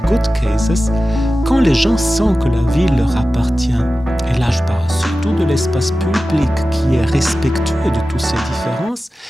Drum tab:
CP |--------|--------|--x---x-|--x---x-|
SD |--------|--------|--o---o-|--o---o-|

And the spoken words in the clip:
good cases, quand les gens sentent que la ville leur appartient, et là je parle surtout de l'espace public qui est respectueux de toutes ces différences,